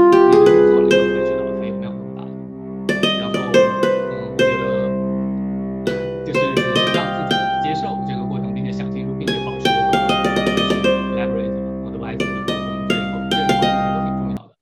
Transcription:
Already playing: C2 F4
0.12 G4
0.32 G#4
0.46 B4
0.91 C5
2.55 C2
2.89 D5
3.03 D#5
3.34 D5
3.54 C5
3.83 B4
4.39 C5
5.87 B4
6.34 C5
6.57 D5
6.76 D#5
6.87 G5
6.94 F5
7.31 G5
7.53 C2
9.28 G#5
9.65 G5
9.93 F5
10.09 D#5
10.24 D5
10.36 D#5
10.46 D5
10.57 D#5
10.70 D5
10.84 C5
12.20 D5
12.48 C2 D#5
12.90 F5
13.31 G5
13.49 F5
13.62 D#5

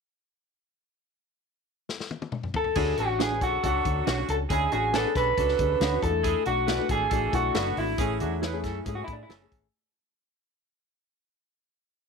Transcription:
1.89 snare
2.00 snare
2.11 high tom
2.22 high tom
2.32 mid tom
2.43 mid tom
2.54 A4, floor tom
2.64 floor tom
2.75 D2 G#3 C#4 D4 E4 F#4 G#4, kick, crash
2.97 A1 D3 C#4 D4 F#4, closed hi-hat
3.19 B3 D4 F#4 G#4 B4 C#5, snare, closed hi-hat
3.31 C#4 D4 G#4
3.41 B1 F#3 D4 F#4 A4, kick, closed hi-hat
3.63 C#2 F#3 C#4 D4 F#4 A4, kick, closed hi-hat
3.85 D2 C#4 D4 F#4, kick, closed hi-hat
4.06 B1 D3 C#4 D4 F#4 C#5, snare, closed hi-hat
4.18 C#4 D4 F#4
4.28 C#2 A4, closed hi-hat
4.49 D2 G#3 C#4 D4 E4 G#4, kick, closed hi-hat
4.71 A1 D3 C#4 D4 F#4 G#4, closed hi-hat
4.93 B3 D4 F#4 G#4 A4 B4 C#5, snare, closed hi-hat
5.05 C#4 D4 G#4
5.15 B1 F#3 D4 A4 B4, kick, snare, closed hi-hat
5.37 C#2 F#3 C#4 D4 F#4 A4, kick, closed hi-hat
5.49 snare
5.59 D2 C#4 D4 G#4, kick, closed hi-hat
5.80 D2 D3 B3 D4 F#4 C#5, snare, closed hi-hat
5.92 C#4 D4 F#4
6.02 E2 G#3 D4 E4 A4, kick, closed hi-hat
6.09 A3
6.23 G#3 E4 G#4, kick, closed hi-hat
6.45 B1 F#3 A3 D4 F#4, closed hi-hat
6.67 E3 D4 E4 A4 B4 D5, snare, closed hi-hat
6.79 A3 D4 F#4
6.89 G#1 E3 D4 G#4 A4, kick, closed hi-hat
7.09 A1 E3 A3 D4 F#4 A4, kick, closed hi-hat
7.33 B1 A3 D4 E4 F#4, kick, closed hi-hat
7.54 F#1 D3 B3 E4 F#4 A4 D5, snare, closed hi-hat
7.66 A3 D4 F#4
7.77 G#1 E4, open hi-hat
7.98 A1 E3 A3 C#4 G#4, kick, closed hi-hat
8.20 E2 F#3 A3 C#4 D4 F#4 G#4, closed hi-hat
8.42 B3 E4 G#4 B4 C#5, snare, closed hi-hat
8.53 A3 C#4 G#4
8.63 F#2 E3 C#4 A4, kick, snare, closed hi-hat
8.85 G#2 E3 A3 C#4 G#4, kick, closed hi-hat
8.95 F#4
9.04 A2 E4, kick, closed hi-hat
9.08 A3 C#4 G#4
9.13 D4
9.23 E4
9.29 E3 C#4 E4 G#4 A4 C#5, snare, closed hi-hat
9.41 A3 C#4 G#4
9.52 G#1, kick, closed hi-hat

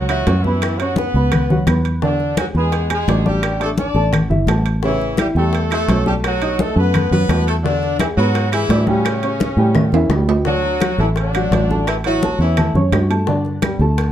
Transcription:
Already playing: C#2
0.09 E3 F#3 E4 F#4 E5, high bongo, high conga, high timbale, claves
0.27 F#2 C#4 C#5 C#6, high bongo, low bongo, high conga, high timbale, low timbale
0.43 E3 B3 E4 B4 B5, high conga
0.62 high bongo, high conga, high timbale, claves
0.79 F#3 C#4 F#4 C#5 C#6, high bongo, high conga, high timbale
0.96 B3 B4, high bongo, high conga
1.14 C#2 B3 B4 B5, high bongo
1.32 high bongo, high conga, low conga, high timbale, claves
1.50 F#3 F#4 F#5, high bongo, high conga, low conga
1.67 E2 B3 B4 B5, high bongo, low bongo, high conga, high timbale, claves
1.85 high timbale
2.02 D3 D4 D5, high bongo, high conga
2.20 high bongo, high conga
2.37 F#3 G#3 F#4 G#4 G#5, high bongo, high conga, high timbale, claves
2.55 E2 G#3 B3 G#4 B4 B5, high bongo, high conga
2.72 high bongo, high conga, high timbale
2.90 G#3 G#4 G#5, high bongo, high conga, high timbale, claves
3.08 A1 D4 D5 D6, high bongo, low bongo, high conga, high timbale, low timbale
3.25 G3 D4 G4 D5 D6, high conga
3.43 high bongo, high conga, high timbale, claves
3.60 A3 D4 A4 D5 D6, high bongo, high conga, high timbale
3.78 D4 D5, high bongo, high conga
3.94 A1 A3 A4 A5, high bongo
4.13 high bongo, high conga, low conga, high timbale, claves
4.30 G1 E3 E4 E5, high bongo, high conga, low conga
4.47 A1 A3 A4 A5, high bongo, low bongo, high conga, high timbale, low timbale, claves
4.66 high timbale
4.83 C#3 E3 C#4 E4 C#5, high bongo, high conga
5.00 high bongo, high conga
5.17 E3 G3 E4 G4 E5, high bongo, high conga, high timbale, claves
5.35 E2 G3 A3 G4 A4 G5, high bongo, high conga
5.53 high bongo, high conga, high timbale
5.70 E3 A3 E4 A4 E5, high bongo, high conga, high timbale, claves
5.88 B1 C#4 C#5 C#6, high bongo, low bongo, high conga, high timbale, low timbale
6.06 G3 A3 G4 A4 A5, high conga
6.24 F#3 F#4, high bongo, high conga, high timbale, claves
6.41 D#4 D#5 D#6, high bongo, high conga, high timbale
6.59 A3 A4, high bongo, high conga
6.75 F#2 A3 B3 A4 B4 A5, high bongo
6.94 high bongo, high conga, low conga, high timbale, claves
7.11 F#2 F#3 B3 F#4 B4 F#5, high bongo, high conga, low conga
7.28 E2 A3 A4 A5, high bongo, low bongo, high conga, high timbale, low timbale, claves
7.48 A3 A4, high timbale
7.63 D3 D4 D5, high bongo, high conga
7.82 high bongo, high conga
7.98 E3 G#3 E4 G#4 G#5, high bongo, high conga, high timbale, claves
8.17 G#2 F#3 B3 F#4 B4 B5, high bongo, high conga
8.35 high bongo, high conga, high timbale
8.52 E3 G#3 E4 G#4 G#5, high bongo, high conga, high timbale, claves
8.69 A2 D4 D5 D6, high bongo, low bongo, high conga, high timbale, low timbale
8.87 C#3 G3 C#4 G4 G5, high conga
9.05 high bongo, high conga, high timbale, claves
9.23 C#4 C#5 C#6, high bongo, high conga, high timbale
9.40 high bongo, high conga
9.57 A2 G3 G4 G5, high bongo
9.75 high bongo, high conga, low conga, high timbale, claves
9.92 E2 E3 E4 E5, high bongo, high conga, high timbale
10.09 D2 G3 G4 G5, high bongo, low bongo, high conga, low timbale, claves
10.29 low timbale
10.45 D3 F#3 D4 F#4 D5, high bongo, high conga
10.63 high bongo, high conga
10.80 F#3 F#4 F#5, high bongo, high conga, high timbale, claves
10.98 A1 E3 A3 E4 A4 A5, high bongo, high conga
11.16 D3 D4, high bongo, high conga, high timbale
11.34 F#3 F#4 F#5, high bongo, high conga, high timbale, claves
11.51 A1, high bongo, low bongo, high conga, high timbale, low timbale
11.70 A3 A4 A5, high conga
11.87 E3 E4, high bongo, high conga, high timbale, claves
12.04 E3 F#3 E4 F#4 E5, high bongo, high conga, high timbale
12.23 A3 A4 A5, high bongo, high conga
12.39 E2 E3 C#4 E4 C#5 C#6, high bongo
12.57 A3 A4 A5, high bongo, high conga, low conga, high timbale, claves
12.74 F#2 C#4 C#5 C#6, high bongo, high conga, low conga
12.92 G2, high bongo, low bongo, high conga, high timbale, low timbale, claves
13.10 A3 A4 A5, high timbale
13.27 D3 D4 D5, high bongo, high conga
13.45 high bongo, high conga
13.62 G3 G4 G5, high bongo, high conga, high timbale, claves
13.79 D2 A3 A4 A5, high bongo, high conga
13.98 high bongo, high conga, high timbale

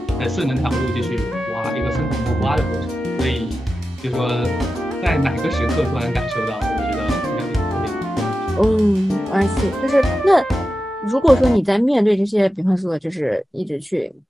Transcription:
Already playing: F#4
0.08 F#2 A#3 C#4 D#4 G#4, kick, ride
0.25 ride
0.40 hi-hat pedal
0.56 D#2, ride
0.71 C5, snare, ride
0.87 F#2, ride
1.01 F#3 A#4, hi-hat pedal
1.18 kick, snare, ride
1.32 C#5, high tom
1.64 A#3 C#4 D#4 G#4, hi-hat pedal, mid tom
1.81 C#2
1.95 C2 C5, mid tom
2.11 C#2, snare
2.26 D#2 A#3 C#4 D#4 F4, floor tom, hi-hat pedal
2.42 F2, floor tom
2.58 F2 A#3 C4 D#4 G4, kick, ride
2.74 ride
2.87 A#4, hi-hat pedal
3.05 F3, ride
3.19 D#2, snare, ride
3.36 ride
3.50 C2, snare, hi-hat pedal
3.66 F2, kick, snare, ride
3.82 ride
3.98 snare, ride
4.12 A#2 A#3 C4 D#4 A4, hi-hat pedal
4.28 muted fretless electric bass stroke, ride
4.43 F2 A#4, snare, ride
4.60 D#4, kick, snare, ride
4.75 A#3 C4 D#4 F4 G4, hi-hat pedal
4.90 A#4, muted fretless electric bass stroke, ride
5.06 F2 A#3 C4 D#4 G4 A4, kick, ride
5.22 A#4, ride
5.37 C5, hi-hat pedal
5.52 D#2 D5, ride
5.69 D#5, snare, ride
5.83 F2 G4, ride
5.99 F3 A#4, snare, hi-hat pedal
6.15 D#5, kick, snare, ride
6.30 D5, ride
6.47 D#5, ride
6.61 A#3 C4 D#4 G4 G5, kick, snare, hi-hat pedal
6.76 C2 F5, ride
6.92 D#5, ride
7.08 F3 D5, kick, snare, ride
7.23 D3 A#3 C4 D#4 F4 C5, hi-hat pedal
7.40 A#4, snare, ride
7.54 F2 A3 C4 D4 F4 A4, kick, ride
7.71 G4, ride
7.86 F#4, hi-hat pedal
8.01 F3 F4, ride
8.17 A2 G4, snare, ride
8.32 ride
8.48 F2, snare, hi-hat pedal
8.63 F2, kick, ride
8.79 ride
8.95 snare, ride
9.09 D3 A3 C4 D4 G4 A#4, hi-hat pedal
9.26 G#4, muted fretless electric bass stroke, ride
9.41 F2 A4, snare, ride
9.57 A#4, kick, snare, ride
9.71 A3 C4 D4 G4 C5, hi-hat pedal
9.88 D5, muted fretless electric bass stroke, snare, ride
10.03 F2 C4 D#4 F4 D#5, kick, snare
10.19 D5
10.33 C5
10.50 F2 C4 D#4 F4 A4, kick, snare
11.27 F2 C4 D#4 F4, kick, snare
11.44 F2 C4 D#4 F4, kick, snare

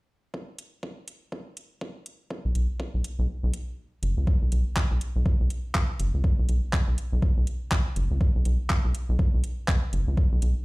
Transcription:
0.34 kick
0.58 closed hi-hat
0.83 kick
1.08 closed hi-hat
1.32 kick
1.57 closed hi-hat
1.81 kick
2.06 closed hi-hat
2.31 kick
2.45 B1
2.55 B1, closed hi-hat
2.80 kick
2.94 B1
3.04 closed hi-hat
3.19 B1
3.43 B1
3.54 closed hi-hat
4.03 F#1, closed hi-hat
4.17 C#2
4.27 kick
4.42 B1
4.52 B1, closed hi-hat
4.76 kick, clap
4.91 B1
5.01 closed hi-hat
5.16 B1
5.26 kick
5.40 B1
5.50 closed hi-hat
5.75 kick, clap
6.00 F#1, closed hi-hat
6.14 C#2
6.24 kick
6.39 B1
6.49 B1, closed hi-hat
6.73 kick, clap
6.88 B1
6.98 closed hi-hat
7.12 B1
7.22 kick
7.37 B1
7.47 closed hi-hat
7.72 kick, clap
7.96 F#1, closed hi-hat
8.11 C#2
8.21 kick
8.35 B1
8.45 B1, closed hi-hat
8.70 kick, clap
8.85 B1
8.95 closed hi-hat
9.09 B1
9.19 kick
9.34 B1
9.44 closed hi-hat
9.68 kick, clap
9.93 F#1, closed hi-hat
10.08 C#2
10.17 kick
10.32 B1
10.42 B1, closed hi-hat

